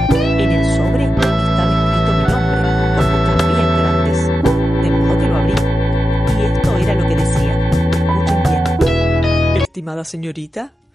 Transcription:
0.00 0.11 G5 medium
0.08 1.15 A1 medium
0.08 4.41 G3 medium
0.08 4.41 B3 medium
0.08 4.40 C#4 soft
0.08 4.41 C#4 medium
0.08 4.41 E4 soft
0.08 4.42 G4 soft
0.08 4.41 A4 medium
0.08 4.42 B4 medium
0.08 cajon bass medium
0.16 1.54 E5 medium
0.84 cajon slap soft
0.86 cajon slap soft
1.17 2.23 A1 medium
1.17 1.28 G4 medium
1.17 1.26 C5 medium
1.17 2.28 E5 medium
1.22 cajon slap loud
1.92 cajon slap soft
2.27 3.33 A1 medium
2.27 2.62 F#5 medium
2.27 cajon bass medium
2.27 cajon slap soft
2.64 3.02 F#5 medium
3.00 3.35 E5 medium
3.00 cajon bass medium
3.35 4.41 E2 medium
3.35 4.06 E5 medium
3.39 cajon slap medium
4.10 cajon slap soft
4.43 5.50 A1 medium
4.43 8.76 B3 medium
4.43 8.75 C#4 medium
4.43 8.76 C#4 medium
4.43 8.76 E4 medium
4.43 8.76 G4 medium
4.43 8.76 A4 medium
4.43 8.77 B4 medium
4.43 cajon bass medium
5.18 cajon slap soft
5.53 6.58 A1 medium
5.53 cajon slap medium
6.27 cajon bass medium
6.64 7.68 A1 medium
6.64 cajon bass medium
6.82 cajon bass medium
7.18 cajon bass soft
7.36 cajon bass medium
7.72 8.76 E2 medium
7.72 cajon bass medium
7.72 cajon slap soft
7.93 cajon slap medium
8.09 8.25 B5 medium
8.27 8.43 G5 medium
8.27 cajon slap medium
8.45 8.78 F#5 medium
8.45 cajon bass medium
8.66 cajon slap medium
8.78 9.65 E1 medium
8.78 9.65 D3 medium
8.78 9.65 F#3 medium
8.78 9.65 E4 soft
8.78 9.65 E4 medium
8.78 9.65 F#4 soft
8.78 9.65 G#4 medium
8.78 9.65 G#4 soft
8.78 9.65 B4 medium
8.78 cajon bass medium
8.88 9.18 E5 medium
9.24 9.54 D#5 medium
9.54 cajon slap soft
9.61 9.65 D5 medium

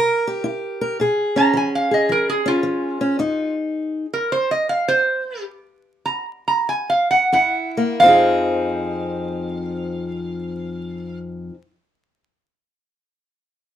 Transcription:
0.00 0.40 C3 medium
0.00 0.25 A#4 medium
0.00 0.80 A#4 medium
0.27 0.97 G4 medium
0.44 0.95 E4 medium
0.81 0.97 A#4 medium
1.00 1.50 A#2 medium
1.00 1.91 G#4 medium
1.36 2.44 C#4 medium
1.36 1.54 A#5 loud
1.53 2.05 F3 medium
1.53 1.73 G#5 medium
1.75 1.91 F5 medium
1.91 4.16 G#4 medium
1.91 2.10 D#5 medium
2.09 2.60 F3 medium
2.09 2.28 A#4 medium
2.29 2.46 G#4 medium
2.46 3.00 C#4 medium
2.46 3.53 F4 medium
2.63 3.15 F3 medium
3.01 3.17 C#4 medium
3.19 3.66 F2 medium
3.19 4.05 D#4 medium
4.13 4.30 A#4 medium
4.32 4.49 C5 medium
4.51 4.68 D#5 medium
4.69 4.87 F5 medium
4.88 5.44 C5 loud
6.06 6.25 A#5 medium
6.48 6.67 A#5 medium
6.69 6.89 G#5 medium
6.90 7.10 F5 medium
7.11 7.31 F#5 medium
7.32 7.95 F#2 medium
7.32 7.97 E4 medium
7.32 7.98 F#5 medium
7.77 8.00 A#3 medium
8.00 11.50 F2 medium
8.00 11.52 F3 medium
8.00 11.54 C4 medium
8.00 11.18 F5 loud
8.06 11.56 D#4 medium
8.06 11.58 G#4 medium

